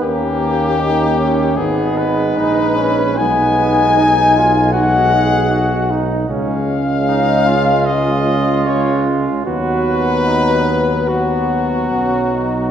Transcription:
X:1
M:4/4
L:1/8
Q:1/4=76
K:G#m
V:1 name="Cornet"
=G4 ^G B3 | [K:Blyd] g4 f3 z | e4 d2 c z | B4 F4 |]
V:2 name="Flugelhorn"
A,2 D C B,2 D C | [K:Blyd] B,2 D E F G F D | C z D E4- E | F2 D B,3 C D |]
V:3 name="Euphonium"
C4 D4 | [K:Blyd] D4 D3 z | C6 C2 | B,4 B,4 |]
V:4 name="Trombone" clef=bass
A,4 G,4 | [K:Blyd] G,4 G,3 z | G,6 G,2 | F,4 F,4 |]
V:5 name="Tuba" clef=bass
D,,4 G,,,2 A,,,2 | [K:Blyd] B,,,8 | C,,8 | D,,6 B,,,2 |]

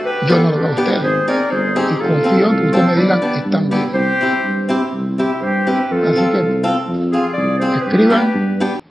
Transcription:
X:1
M:2/4
L:1/8
Q:1/4=123
K:C
V:1 name="Clarinet"
B A G B | c d c G | A2 A c | d2 z G |
c3 z | z G c B | A3 z | z _A d c |
B3 z |]
V:2 name="Trumpet"
G F D G | _A _B A _E | F2 F A | B2 z E |
G3 z | z E G G | F3 z | z F _A A |
G3 z |]
V:3 name="Steel-string acoustic guitar"
z [B,DG] z [B,DG] | z [C_E_A] z [CEA] | z [CFA] z [CFA] | z [B,DG] z [B,DG] |
z [CEG] z [CEG] | z [CEG] z [CEG] | z [CFA] z [CFA] | z [CF_A] z [CFA] |
z [B,DG] z [B,DG] |]
V:4 name="Tuba" clef=bass
z4 | _A,,, z G,,,2 | F,,, z C,,2 | G,,, z G,,2 |
C,, z G,,2 | C,,2 G,,2 | F,,2 C,,2 | F,,2 C,,2 |
G,,2 G,,2 |]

